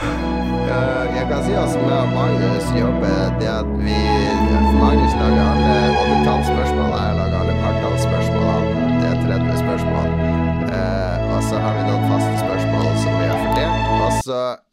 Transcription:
<<
  \new Staff \with { instrumentName = "Violin section" } { \time 4/4 \key a \major \tempo 4 = 67 gis''4 fis''4 e''4. r8 | r8 gis''8 a''4 gis''4. fis''8 | e''2. r4 | r8 e''8 fis''4 e''4 a''4 | }
  \new Staff \with { instrumentName = "Violin section" } { \time 4/4 \key a \major <e' b'>8 <e' b'>4 <e' b'>4 <e' b'>4 <e' b'>8 | r8 <e' a'>4 <e' a'>8 <fis' b'>8 <fis' b'>4 <fis' b'>8 | r8 <a' cis''>4 <a' cis''>8 <gis' e''>8 <gis' e''>4 <gis' e''>8 | r8 <a' e''>4 <a' e''>4 <a' e''>4 <a' e''>8 | }
  \new Staff \with { instrumentName = "Viola section" } { \time 4/4 \key a \major <e d'>8 <e d'>4 <e d'>4 <e d'>4 <e d'>8 | r8 <a cis'>4 <a cis'>8 <a fis'>8 <a fis'>4 <a fis'>8 | r8 <a e'>4 <a e'>8 <b e'>8 <b e'>4 <b e'>8 | r8 <cis' e'>4 <cis' e'>4 <cis' e'>4 <cis' e'>8 | }
  \new Staff \with { instrumentName = "Cello section" } { \clef bass \time 4/4 \key a \major b,4 b,4 b,4 b,4 | cis,4 cis,4 d,4 d,4 | e,4 e,4 e,4 e,4 | a,4 a,4 a,4 a,4 | }
  \new Staff \with { instrumentName = "Double bass section" } { \clef bass \time 4/4 \key a \major b,,4 b,,4 b,,4 b,,4 | cis,4 cis,4 d,4 d,4 | e,,4 e,,4 e,,4 e,,4 | a,,4 a,,4 a,,4 a,,4 | }
>>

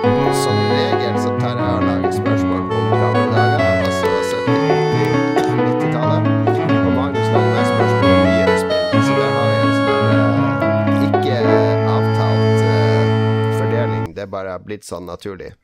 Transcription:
<<
  \new Staff \with { instrumentName = "Soprano saxophone" } { \time 5/4 \key a \lydian \tempo 4 = 135 gis'2. r2 | r4 a'8 b'8 cis''8 fis''8 e''8 cis''8 b'4 | a'2. r2 | r4 a'8 b'8 cis''8 b'8 cis''8 e''8 b'8 dis''8 |
cis''1 r4 | a'1~ a'4 | }
  \new Staff \with { instrumentName = "Grand piano" } { \time 5/4 \key a \lydian b8 fis'4 b8 fis'8 b4 dis'8 cis'8 fis'8 | cis'4 r8 fis'8 b8 fis'8 cis'4 a'4 | cis'8 fis'4 cis'8 fis'8 b4 dis'8 cis'8 fis'8 | cis'4 r8 fis'8 b8 fis'8 cis'4 a'4 |
cis'8 gis'4 cis'8 gis'8 cis'4 e'8 cis'8 fis'8 | <a cis' e' a'>1~ <a cis' e' a'>4 | }
  \new Staff \with { instrumentName = "Woodwind section" } { \time 5/4 \key a \lydian << { <fis' b'>1~ <fis' b'>4~ | <fis' b'>1~ <fis' b'>4 | dis'1~ dis'4 | cis'1~ cis'4 |
cis'1~ cis'4 | <a, a cis'>1~ <a, a cis'>4 | } \\ { gis1~ gis4 | <a cis'>1~ <a cis'>4 | <a b>1~ <a b>4 | fis1~ fis4 |
<e gis>1~ <e gis>4 | r1 r4 | } >> }
  \new Staff \with { instrumentName = "Cello" } { \clef bass \time 5/4 \key a \lydian gis,16 cis8 r16 gis,8 r8. gis,8 r16 b,16 r16 fis,4~ fis,16 gis,16 | a,16 fis,8. a,4~ a,16 a,8. fis,8 r4. | b,16 dis8 r16 b,8 r8. b,8 r16 dis16 r16 a,4~ a,16 e16 | a,16 fis,8. a,4~ a,16 a,8. fis,8 r4. |
a,16 cis8 r16 a,8 r8. a,8 r16 cis16 r16 gis,4~ gis,16 a,16 | a,1~ a,4 | }
>>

